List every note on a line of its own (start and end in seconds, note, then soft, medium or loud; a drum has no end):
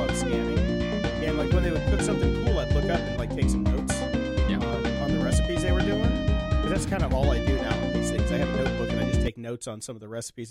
0.00 0.10 F3 medium
0.00 0.11 A#3 medium
0.00 0.11 D4 medium
0.00 0.11 F4 medium
0.00 0.32 C5 medium
0.09 0.26 A#1 medium
0.09 muted clean electric guitar stroke soft
0.09 cross-stick loud
0.09 closed hi-hat medium
0.21 0.29 C4 medium
0.21 closed hi-hat soft
0.32 0.50 A#1 medium
0.32 0.57 F3 medium
0.32 0.57 A#3 medium
0.32 0.41 A#3 medium
0.32 0.57 D4 medium
0.32 0.57 F4 medium
0.32 0.60 A#4 medium
0.32 closed hi-hat medium
0.45 closed hi-hat medium
0.56 0.74 A#1 medium
0.56 0.64 G#3 medium
0.56 1.30 D5 loud
0.56 kick medium
0.56 closed hi-hat medium
0.68 1.26 F3 medium
0.68 1.26 A#3 medium
0.68 1.26 D4 medium
0.68 1.26 F4 medium
0.68 closed hi-hat soft
0.80 0.97 A#1 medium
0.80 muted clean electric guitar stroke soft
0.80 closed hi-hat medium
0.92 1.00 G#3 medium
0.92 closed hi-hat soft
1.04 1.21 A#1 medium
1.04 1.12 A#3 medium
1.04 cross-stick loud
1.04 closed hi-hat medium
1.16 muted clean electric guitar stroke soft
1.16 closed hi-hat soft
1.28 1.45 A#1 medium
1.28 1.50 A#4 medium
1.28 closed hi-hat medium
1.40 1.48 C4 medium
1.40 closed hi-hat soft
1.51 1.69 G1 medium
1.51 1.84 G3 medium
1.51 1.84 A#3 medium
1.51 1.84 D4 medium
1.51 1.85 F4 medium
1.51 1.96 C5 medium
1.51 kick loud
1.51 closed hi-hat medium
1.64 muted clean electric guitar stroke soft
1.64 closed hi-hat soft
1.75 1.93 G1 medium
1.75 1.83 D4 medium
1.75 closed hi-hat medium
1.87 1.95 C4 medium
1.87 kick medium
1.87 closed hi-hat soft
1.99 2.16 G1 medium
1.99 2.15 G3 medium
1.99 2.16 A#3 medium
1.99 2.16 D4 medium
1.99 2.16 F4 medium
1.99 2.22 A#4 medium
1.99 muted clean electric guitar stroke soft
1.99 cross-stick loud
1.99 closed hi-hat medium
2.11 2.19 C4 medium
2.11 closed hi-hat medium
2.22 2.40 G1 medium
2.22 2.89 G3 medium
2.22 2.89 A#3 medium
2.22 2.31 A#3 medium
2.22 2.89 D4 medium
2.22 2.89 F4 medium
2.22 2.48 A#4 medium
2.22 kick medium
2.22 closed hi-hat medium
2.35 closed hi-hat soft
2.47 2.64 G1 medium
2.47 2.55 G3 medium
2.47 3.14 D5 medium
2.47 kick medium
2.47 closed hi-hat medium
2.59 closed hi-hat soft
2.70 2.88 G1 medium
2.70 muted clean electric guitar stroke soft
2.70 kick medium
2.70 closed hi-hat medium
2.82 2.91 G3 medium
2.82 closed hi-hat soft
2.94 3.11 G1 medium
2.94 3.02 A#3 medium
2.94 cross-stick loud
2.94 closed hi-hat medium
3.06 muted clean electric guitar stroke soft
3.06 closed hi-hat soft
3.18 3.35 G1 medium
3.18 closed hi-hat medium
3.30 3.38 C4 medium
3.30 closed hi-hat soft
3.41 3.59 C2 medium
3.41 3.91 G3 medium
3.41 3.91 A#3 medium
3.41 3.92 C4 medium
3.41 3.92 D#4 medium
3.41 kick loud
3.41 closed hi-hat medium
3.54 muted clean electric guitar stroke soft
3.54 closed hi-hat soft
3.66 3.83 C2 medium
3.66 3.74 D#4 medium
3.66 kick medium
3.66 closed hi-hat medium
3.77 3.86 C4 medium
3.77 closed hi-hat medium
3.89 4.06 C2 medium
3.89 4.14 D5 medium
3.89 muted clean electric guitar stroke soft
3.89 cross-stick loud
3.89 closed hi-hat medium
4.01 4.09 C4 medium
4.01 closed hi-hat medium
4.13 4.30 C2 medium
4.13 4.38 G3 medium
4.13 4.38 A#3 medium
4.13 4.21 A#3 medium
4.13 4.38 C4 medium
4.13 4.38 D#4 medium
4.13 4.37 C5 medium
4.13 closed hi-hat medium
4.25 closed hi-hat medium
4.37 4.54 C2 medium
4.37 4.45 G3 medium
4.37 4.44 C5 medium
4.37 kick medium
4.37 closed hi-hat medium
4.48 5.06 G3 medium
4.48 5.07 A#3 medium
4.48 5.07 C4 medium
4.48 5.07 D#4 medium
4.48 closed hi-hat soft
4.61 4.78 C2 medium
4.61 4.86 A#4 medium
4.61 muted clean electric guitar stroke soft
4.61 closed hi-hat medium
4.73 4.81 G3 medium
4.73 closed hi-hat soft
4.85 5.02 C2 medium
4.85 4.93 A#3 medium
4.85 5.33 D5 medium
4.85 cross-stick loud
4.85 closed hi-hat medium
4.96 muted clean electric guitar stroke soft
4.96 closed hi-hat soft
5.08 5.43 F1 medium
5.08 5.65 F3 medium
5.08 5.66 G#3 medium
5.08 5.66 C4 medium
5.08 5.66 D#4 medium
5.08 closed hi-hat medium
5.21 5.29 C4 medium
5.21 closed hi-hat soft
5.32 6.72 D#5 medium
5.32 kick loud
5.32 closed hi-hat medium
5.44 muted clean electric guitar stroke soft
5.44 closed hi-hat soft
5.56 5.73 F1 medium
5.56 5.64 D#4 medium
5.56 closed hi-hat medium
5.68 5.76 C4 medium
5.68 kick medium
5.68 closed hi-hat medium
5.79 5.97 F1 medium
5.79 5.96 F3 medium
5.79 5.96 G#3 medium
5.79 5.97 C4 medium
5.79 5.97 D#4 medium
5.79 muted clean electric guitar stroke soft
5.79 cross-stick loud
5.79 closed hi-hat medium
5.92 6.00 C4 medium
5.92 closed hi-hat soft
6.03 6.21 F1 medium
6.03 6.70 F3 medium
6.03 6.70 G#3 medium
6.03 6.12 A#3 medium
6.03 6.70 C4 medium
6.03 6.10 D4 medium
6.03 kick medium
6.03 closed hi-hat medium
6.10 6.73 D#4 medium
6.16 closed hi-hat soft
6.28 6.45 F1 medium
6.28 6.36 G#3 medium
6.28 kick medium
6.28 closed hi-hat medium
6.39 closed hi-hat soft
6.51 6.69 F1 medium
6.51 muted clean electric guitar stroke soft
6.51 kick medium
6.51 closed hi-hat medium
6.63 6.71 G#3 medium
6.63 closed hi-hat soft
6.75 6.92 F1 medium
6.75 6.83 A#3 medium
6.75 snare soft
6.75 closed hi-hat medium
6.87 muted clean electric guitar stroke soft
6.87 closed hi-hat soft
6.87 high tom soft
6.99 7.23 F1 medium
6.99 closed hi-hat medium
6.99 mid tom medium
7.11 7.19 C4 medium
7.11 closed hi-hat soft
7.11 floor tom medium
7.22 7.40 A#1 loud
7.22 7.72 F3 medium
7.22 7.72 A#3 medium
7.22 7.73 D4 medium
7.22 7.73 F4 medium
7.22 8.15 D5 loud
7.22 kick loud
7.22 closed hi-hat medium
7.35 muted clean electric guitar stroke soft
7.35 closed hi-hat soft
7.47 7.64 A#1 medium
7.47 7.55 D4 medium
7.47 kick medium
7.47 closed hi-hat medium
7.59 7.67 C4 medium
7.59 closed hi-hat medium
7.71 7.88 A#1 medium
7.71 muted clean electric guitar stroke soft
7.71 cross-stick loud
7.71 closed hi-hat medium
7.83 7.91 C4 medium
7.83 closed hi-hat soft
7.93 8.12 A#1 medium
7.93 8.19 F3 medium
7.93 8.19 A#3 medium
7.93 8.03 A#3 medium
7.93 8.19 D4 medium
7.93 8.19 F4 medium
7.93 closed hi-hat medium
8.06 closed hi-hat medium
8.18 8.35 A#1 loud
8.18 8.26 G#3 medium
8.18 8.90 C5 medium
8.18 kick medium
8.18 closed hi-hat medium
8.29 8.88 F3 medium
8.29 8.88 A#3 medium
8.29 8.88 D4 medium
8.29 8.88 F4 medium
8.29 closed hi-hat soft
8.42 8.59 A#1 loud
8.42 muted clean electric guitar stroke soft
8.42 closed hi-hat medium
8.54 8.62 G#3 medium
8.54 closed hi-hat soft
8.66 8.83 A#1 medium
8.66 8.74 A#3 medium
8.66 cross-stick loud
8.66 closed hi-hat medium
8.78 muted clean electric guitar stroke soft
8.78 closed hi-hat soft
8.90 9.07 A#1 medium
8.90 9.28 D5 medium
8.90 closed hi-hat medium
9.02 9.10 C4 medium
9.02 closed hi-hat medium
9.12 9.28 G1 medium
9.12 9.28 G3 medium
9.12 9.28 A#3 medium
9.12 9.28 D4 medium
9.12 9.28 F4 medium
9.12 kick loud
9.12 closed hi-hat medium